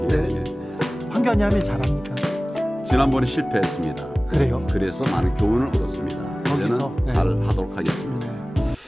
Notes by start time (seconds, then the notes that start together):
Already playing: D#2 F#3 A3 B3 E4 F#4 A4 B4
0.08 E1 D3 E3 G3 D4 F#4, kick, closed hi-hat, shaker
0.30 closed hi-hat
0.44 closed hi-hat, shaker
0.79 B3 B4, snare, clap, closed hi-hat, shaker
1.00 closed hi-hat
1.15 C#4 C#5, closed hi-hat, shaker
1.34 kick
1.49 A1 G3 A3 B3 D4 D5, kick, closed hi-hat, shaker
1.86 kick, closed hi-hat, shaker
2.21 snare, clap, closed hi-hat, shaker
2.55 E4 E5, closed hi-hat, shaker
2.90 B1 D3 A3 B3 C#4 D4 E4 F#4 F#5, kick, closed hi-hat, shaker
3.12 closed hi-hat
3.26 closed hi-hat, shaker
3.62 snare, clap, closed hi-hat, shaker
3.83 closed hi-hat
3.97 closed hi-hat, shaker
4.16 kick
4.31 D2 D3 F#3 B3 E4 F#4, closed hi-hat, shaker
4.68 kick, closed hi-hat, shaker
5.03 snare, clap, closed hi-hat, shaker
5.23 kick
5.37 D#2, kick, closed hi-hat, shaker
5.73 E2 D3 E3 G3 D4 F#4, kick, closed hi-hat, shaker
5.94 closed hi-hat
6.08 closed hi-hat, shaker
6.45 snare, clap, closed hi-hat, shaker
6.65 closed hi-hat
6.80 closed hi-hat, shaker
6.98 kick
7.14 A1 G3 A3 B3 D4, kick, closed hi-hat, shaker
7.51 kick, closed hi-hat, shaker
7.86 snare, clap, closed hi-hat, shaker
8.20 closed hi-hat, shaker
8.55 B1 A3 B3 C#4 D4 E4, kick, closed hi-hat, shaker